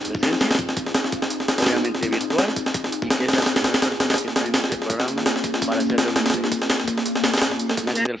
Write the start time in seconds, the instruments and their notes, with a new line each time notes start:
Already playing: ambient pad C4 D#4 F4 G#4
0.05 closed hi-hat
0.15 kick
0.23 snare, closed hi-hat
0.33 snare
0.41 snare, closed hi-hat
0.51 snare, closed hi-hat
0.55 snare, closed hi-hat
0.59 kick, closed hi-hat
0.69 snare
0.77 kick, closed hi-hat
0.86 snare
0.95 snare, closed hi-hat
1.04 snare
1.12 kick, closed hi-hat
1.22 snare
1.30 closed hi-hat
1.40 snare
1.48 snare, closed hi-hat
1.58 snare, closed hi-hat
1.62 snare, closed hi-hat
1.66 snare, closed hi-hat
1.76 snare
1.85 closed hi-hat
1.95 snare
2.03 kick, closed hi-hat
2.12 snare
2.21 closed hi-hat
2.30 snare
2.38 snare, closed hi-hat
2.48 snare
2.56 kick, closed hi-hat
2.66 snare
2.74 kick, closed hi-hat
2.84 snare
2.92 closed hi-hat
3.02 kick
3.10 snare, closed hi-hat
3.20 snare
3.29 snare, closed hi-hat
3.33 snare, closed hi-hat
3.38 snare, closed hi-hat
3.42 snare, closed hi-hat
3.46 ambient pad A#3 C#4 F4, snare, closed hi-hat
3.56 snare, closed hi-hat
3.64 snare, closed hi-hat
3.74 snare, closed hi-hat
3.82 snare, closed hi-hat
3.92 snare
4.00 snare, closed hi-hat
4.10 snare, closed hi-hat
4.14 snare, closed hi-hat
4.18 closed hi-hat
4.28 snare
4.36 snare, closed hi-hat
4.46 closed hi-hat
4.54 snare, closed hi-hat
4.64 snare
4.72 kick, closed hi-hat
4.82 snare
4.90 kick, closed hi-hat
5.00 snare
5.08 closed hi-hat
5.18 snare
5.26 snare, closed hi-hat
5.36 snare
5.44 kick, closed hi-hat
5.54 snare
5.62 kick, closed hi-hat
5.72 snare
5.80 closed hi-hat
5.90 kick
5.98 snare, closed hi-hat
6.08 snare
6.16 snare, closed hi-hat
6.26 snare, closed hi-hat
6.30 kick, snare, closed hi-hat
6.34 closed hi-hat
6.44 snare
6.52 kick, closed hi-hat
6.62 snare
6.70 snare, closed hi-hat
6.80 snare
6.88 kick, closed hi-hat
6.98 snare
7.06 ambient pad C4 D#4 G4, closed hi-hat
7.15 snare
7.24 snare, closed hi-hat
7.34 snare, closed hi-hat
7.38 snare, closed hi-hat
7.42 snare, closed hi-hat
7.51 snare
7.59 closed hi-hat
7.69 snare
7.77 kick, closed hi-hat
7.87 snare
7.95 closed hi-hat